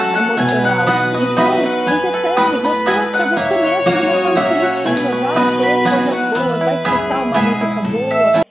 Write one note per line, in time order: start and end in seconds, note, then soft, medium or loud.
0.00 0.12 F#3 loud
0.00 0.13 A3 medium
0.00 0.33 A3 medium
0.00 0.13 C#4 medium
0.00 0.12 F#4 loud
0.00 0.77 F#4 medium
0.00 0.37 A4 medium
0.00 0.39 A4 loud
0.00 0.15 A5 medium
0.13 0.38 C#4 medium
0.13 0.37 C#4 soft
0.13 0.36 F#4 medium
0.13 0.37 F#5 medium
0.37 1.52 B1 medium
0.37 1.33 B2 medium
0.37 0.48 A3 medium
0.37 3.38 B4 loud
0.37 0.63 G#5 loud
0.48 0.86 B3 medium
0.64 1.33 D#4 medium
0.64 0.87 F#5 medium
0.86 1.12 F#3 medium
0.86 0.97 B3 medium
0.86 1.13 B3 medium
0.86 1.58 B3 medium
0.86 1.13 D#4 medium
0.86 0.97 F#4 medium
0.86 1.12 F#4 loud
0.86 0.97 D#5 loud
0.86 1.15 F#5 medium
0.86 0.97 B5 medium
1.13 1.37 D#4 medium
1.13 1.36 F#4 medium
1.13 2.37 F#4 medium
1.13 1.38 D#5 medium
1.37 1.85 F#3 medium
1.37 1.47 B3 medium
1.37 1.85 B3 medium
1.37 2.08 D#4 medium
1.37 1.85 D#4 loud
1.37 1.47 F#4 medium
1.37 1.86 F#4 loud
1.37 1.47 D#5 loud
1.37 1.65 E5 medium
1.37 1.47 B5 loud
1.64 3.04 F#3 medium
1.64 1.87 F#5 medium
1.87 2.82 F#2 medium
1.87 3.02 F#2 medium
1.87 2.58 B3 medium
1.87 2.64 G#5 loud
2.14 2.82 A4 medium
2.37 2.85 A2 medium
2.37 2.46 B3 loud
2.37 2.47 F#4 medium
2.37 3.63 F#4 medium
2.37 2.47 D#5 medium
2.37 2.47 B5 loud
2.64 3.33 B3 medium
2.64 2.87 B5 loud
2.86 3.35 G#2 medium
2.86 2.96 B3 medium
2.86 2.96 F#4 medium
2.86 3.37 A4 medium
2.86 2.96 D#5 medium
2.86 3.14 G#5 medium
2.86 2.96 B5 loud
3.14 3.37 D#4 medium
3.14 3.36 F#5 medium
3.37 3.75 F#1 medium
3.37 4.32 F#2 medium
3.37 3.85 A#3 medium
3.37 4.87 C#5 loud
3.37 3.62 E5 medium
3.63 4.12 F#4 medium
3.63 3.87 C#5 medium
3.86 4.29 G#1 medium
3.86 4.34 F#3 medium
3.86 3.96 A#3 loud
3.86 4.35 A#3 medium
3.86 4.34 A#3 medium
3.86 4.35 C#4 medium
3.86 3.96 F#4 medium
3.86 4.35 F#4 medium
3.86 3.96 C#5 loud
3.86 4.14 C#5 medium
3.86 3.96 F#5 medium
4.13 4.61 F#4 medium
4.13 4.38 D#5 medium
4.35 4.78 A#1 medium
4.35 4.83 F#3 medium
4.35 4.46 A#3 medium
4.35 4.84 A#3 medium
4.35 4.85 A#3 medium
4.35 4.84 C#4 loud
4.35 4.46 F#4 loud
4.35 4.84 F#4 medium
4.35 4.46 C#5 loud
4.35 4.61 E5 medium
4.35 4.46 F#5 loud
4.62 4.86 F#4 medium
4.62 4.85 F#5 medium
4.85 6.00 B1 medium
4.85 5.81 B2 medium
4.85 4.97 A3 medium
4.85 6.35 B4 loud
4.85 5.58 G#5 loud
4.97 5.35 B3 medium
5.12 5.61 F#4 medium
5.35 5.83 F#3 medium
5.35 5.83 B3 medium
5.35 5.45 B3 medium
5.35 5.85 B3 medium
5.35 5.84 D#4 loud
5.35 5.46 F#4 loud
5.35 5.84 F#4 loud
5.35 5.46 D#5 loud
5.35 5.46 B5 loud
5.62 6.11 F#4 medium
5.62 5.87 B5 loud
5.85 6.10 F#3 medium
5.85 5.95 B3 medium
5.85 6.11 B3 medium
5.85 6.34 B3 medium
5.85 6.11 D#4 loud
5.85 5.95 F#4 medium
5.85 6.10 F#4 loud
5.85 5.95 D#5 medium
5.85 6.13 G#5 medium
5.85 5.95 B5 loud
6.11 6.35 D#4 medium
6.11 6.34 F#4 medium
6.11 6.35 F#4 medium
6.11 6.37 F#5 medium
6.35 6.84 E2 medium
6.35 6.74 E2 medium
6.35 6.84 B3 medium
6.35 6.86 B4 medium
6.35 7.31 E5 medium
6.61 7.10 E4 medium
6.85 7.28 C#2 medium
6.85 7.32 F#2 medium
6.85 6.94 B3 loud
6.85 7.33 B3 medium
6.85 6.95 E4 medium
6.85 7.33 G#4 medium
6.85 6.95 B4 medium
6.85 6.95 G#5 loud
7.11 7.60 E4 medium
7.34 7.77 B1 medium
7.34 7.82 G#2 loud
7.34 7.84 B3 medium
7.34 7.44 B3 loud
7.34 7.44 E4 medium
7.34 7.81 G#4 medium
7.34 7.45 B4 loud
7.34 7.45 G#5 medium
7.61 7.85 E4 medium
7.84 8.43 A1 medium
7.84 8.43 A2 medium
7.84 8.43 A4 medium
8.11 8.43 E5 loud
8.33 8.43 E3 medium
8.33 8.43 A3 medium
8.33 8.43 C#4 medium
8.33 8.43 E4 loud
8.33 8.43 E4 medium
8.33 8.43 E4 loud
8.33 8.43 C#5 loud
8.33 8.43 A5 loud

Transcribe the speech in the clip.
emocional. Então, interfere você para você mesmo de uma forma positiva. Vá ver coisas boas, vai escutar uma música boa,